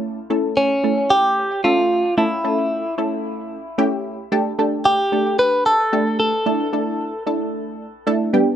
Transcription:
<<
  \new Staff \with { instrumentName = "Clean electric guitar" } { \time 4/4 \key a \minor \tempo 4 = 112 r4 cis'4 g'4 f'4 | e'4. r2 r8 | r4 g'4 b'8 a'4 a'8~ | a'4. r2 r8 | }
  \new Staff \with { instrumentName = "Synth stab" } { \time 4/4 \key a \minor <a cis' e' a'>8 <a cis' e' a'>8. r16 <a cis' e' a'>4 r8 <a cis' a' e''>8. r16 | <a cis' e' a'>8 <a cis' e' a'>8. r16 <a cis' e' a'>4 r8 <a cis' e' g'>8. r16 | <a d' g' a'>8 <a d' g' a'>8. r16 <a d' g' a'>4 r8 <a d' g' a'>8. r16 | <a d' e' a'>8 <a d' e' a'>8. r16 <a d' e' a'>4 r8 <a d' e' a'>8 <g b d' g'>8 | }
>>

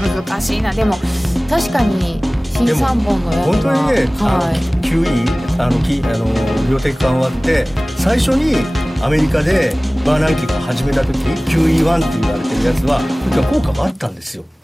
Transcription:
<<
  \new Staff \with { instrumentName = "Synth stab" } { \time 4/4 \key f \minor \tempo 4 = 138 <c' f' aes' ees''>16 r4. <c' f' aes' ees''>16 r4. <c' f' aes' ees''>16 r16 | <c' f' aes' ees''>16 r4. <c' f' aes' ees''>16 r4. <c' f' aes' ees''>16 r16 | <c' f' aes' ees''>16 r4. <c' f' aes' ees''>16 r4. <c' f' aes' ees''>16 r16 | <c' f' aes' ees''>16 r4. <c' f' aes' ees''>16 r8 <c' f' aes' ees''>16 <c' f' aes' ees''>16 r4 |
<c' f' aes' ees''>16 r4. <c' f' aes' ees''>16 r4. <c' f' aes' ees''>16 r16 | <c' f' aes' ees''>16 r4. <c' f' aes' ees''>16 r4. <c' f' aes' ees''>16 r16 | <c' f' aes' ees''>16 r4. <c' f' aes' ees''>16 r4. <c' f' aes' ees''>16 r16 | <c' f' aes' ees''>16 r4. <c' f' aes' ees''>16 r8 <c' f' aes' ees''>16 <c' f' aes' ees''>16 r4 | }
  \new Staff \with { instrumentName = "Picked electric bass" } { \clef bass \time 4/4 \key f \minor f8. bes16 ees'16 r4 f8 f16 r8 bes16 f16~ | f16 f16 r8 ees'16 f4 r16 aes8 c'16 f8. | f8. bes16 ees'16 r4 f8 f16 r8 bes16 f16~ | f16 f16 r8 ees'16 f4 r16 bes16 f16 f16 c'16 r8 |
f8. bes16 ees'16 r4 f8 f16 r8 bes16 f16~ | f16 f16 r8 ees'16 f4 r16 aes8 c'16 f8. | f8. bes16 ees'16 r4 f8 f16 r8 bes16 f16~ | f16 f16 r8 ees'16 f4 r16 aes16 r16 ees'16 ees16 r8 | }
  \new Staff \with { instrumentName = "Detuned saw bass" } { \clef bass \time 4/4 \key f \minor f,,16 r8 f,,8. f,,16 r16 c,16 c,8. f,,8. r16 | f,,16 r8 f,,8. f,,16 r8 c,8. f,,8. r16 | f,,16 r8 f,,8. f,,16 r16 c,16 c,8. f,,8. r16 | f,,16 r8 f,,8. f,,16 r8 c,8. f,,8. r16 |
f,,16 r8 f,,8. f,,16 r16 c,16 c,8. f,,8. r16 | f,,16 r8 f,,8. f,,16 r8 c,8. f,,8. r16 | f,,16 r8 f,,8. f,,16 r16 c,16 c,8. f,,8. r16 | f,,16 r8 f,,8. f,,16 r8 c,8. c,8. r16 | }
  \new DrumStaff \with { instrumentName = "Drums" } \drummode { \time 4/4 <hh bd>8 <hh sn>8 <hh sn>16 bd16 hh16 bd16 hh16 sn16 hh16 bd16 <hh sn>8 hh16 hh16 | <hh bd>16 sn16 <hh bd>8 <hh sn>16 bd16 hh16 bd16 hh16 sn16 hh16 sn16 <hh sn>8 hh16 hh16 | <hh bd>8 <hh sn>8 <hh sn>16 bd16 hh16 bd16 hh16 sn16 hh16 bd16 <hh sn>8 hh16 hh16 | <hh bd>16 sn16 <hh bd>8 <hh sn>16 bd16 hh16 bd16 hh16 sn16 hh16 sn16 <hh sn>8 hh16 hh16 |
<hh bd>8 <hh sn>8 <hh sn>16 bd16 hh16 bd16 hh16 sn16 hh16 bd16 <hh sn>8 hh16 hh16 | <hh bd>16 sn16 <hh bd>8 <hh sn>16 bd16 hh16 bd16 hh16 sn16 hh16 sn16 <hh sn>8 hh16 hh16 | <hh bd>8 <hh sn>8 <hh sn>16 bd16 <hh sn>16 bd16 hh16 sn16 <hh sn>32 <hh sn>32 <hh sn>32 <hh sn>32 <hh sn>8 hh16 hh16 | <hh bd>16 sn16 <hh sn>32 <hh sn>32 <hh sn>32 <hh sn>32 <hh sn>16 bd16 <hh sn>16 <hh sn>16 <hh sn>16 sn16 <hh sn>16 bd16 hh16 bd16 hh16 sn16 | }
>>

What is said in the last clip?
難しいな。でも 確かに新3本の矢には本当にね、はい、あの QE あの、きあの量的緩和って最初にアメリカでバーナンキが始めた時 QE1 って言われてるやつは、時は効果があったんですよ。